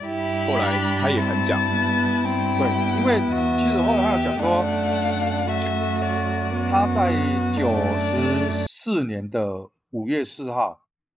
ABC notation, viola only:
X:1
M:4/4
L:1/8
Q:1/4=56
K:G
V:1 name="Viola"
E D C B, C B,3 | A,2 A,2 B,2 A, A, |]